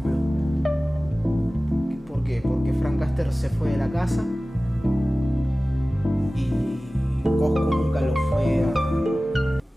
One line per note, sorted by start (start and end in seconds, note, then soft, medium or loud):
0.00 2.41 D3 medium
0.00 2.41 F3 medium
0.00 2.41 A3 medium
0.00 2.41 C4 medium
0.00 0.68 C5 loud
0.04 1.07 D2 loud
0.04 0.60 F3 medium
0.04 0.60 A3 medium
0.04 0.60 C4 medium
0.04 0.61 E4 medium
0.65 2.11 D5 medium
1.11 1.45 A1 medium
1.25 1.48 F3 medium
1.25 1.48 A3 medium
1.25 1.48 C4 medium
1.25 1.48 E4 medium
1.55 1.78 D2 medium
1.71 1.93 F3 medium
1.71 1.93 A3 medium
1.71 1.93 C4 medium
1.71 1.93 E4 medium
2.14 2.38 A#1 medium
2.44 3.47 C2 loud
2.44 7.21 C3 medium
2.44 3.00 G3 medium
2.44 7.21 G3 medium
2.44 3.00 A#3 medium
2.44 4.82 A#3 medium
2.44 3.00 D4 medium
2.44 7.21 E4 medium
2.44 3.00 E4 loud
3.51 3.85 A1 medium
3.64 3.88 G3 medium
3.64 3.88 A#3 medium
3.64 3.88 D4 medium
3.64 3.88 E4 medium
3.95 4.18 A#1 medium
4.11 4.33 G3 medium
4.11 4.33 A#3 medium
4.11 4.33 D4 medium
4.11 4.33 E4 medium
4.55 4.78 A#1 medium
4.84 5.87 C2 loud
4.84 5.40 G3 medium
4.84 5.40 A#3 medium
4.84 7.22 C4 medium
4.84 5.40 D4 medium
4.84 5.40 E4 loud
5.91 6.25 G1 medium
6.04 6.28 G3 medium
6.04 6.28 A#3 medium
6.04 6.28 D4 medium
6.04 6.28 E4 loud
6.35 6.58 A#1 medium
6.51 6.73 G3 medium
6.51 6.73 A#3 medium
6.51 6.73 D4 medium
6.51 6.73 E4 medium
6.95 7.18 C2 medium
7.24 8.33 D2 loud
7.24 9.60 D3 medium
7.24 7.80 F3 loud
7.24 9.60 F3 medium
7.24 7.80 A3 medium
7.24 9.60 A3 medium
7.24 9.60 C4 medium
7.24 7.80 C4 medium
7.24 7.81 E4 loud
7.24 7.37 A4 loud
7.55 7.67 C5 medium
7.55 7.71 D6 medium
7.72 8.12 C6 medium
8.02 8.11 C5 medium
8.16 8.71 C6 medium
8.31 8.65 A1 medium
8.31 8.41 D5 medium
8.44 8.68 F3 loud
8.44 8.68 A3 medium
8.44 8.68 C4 medium
8.44 8.68 E4 loud
8.75 8.98 D2 loud
8.75 8.87 C5 medium
8.75 9.31 D6 loud
8.91 9.13 F3 medium
8.91 9.13 A3 medium
8.91 9.13 C4 medium
8.91 9.13 E4 medium
9.06 9.27 A4 medium
9.35 9.58 C2 medium
9.35 9.60 F6 loud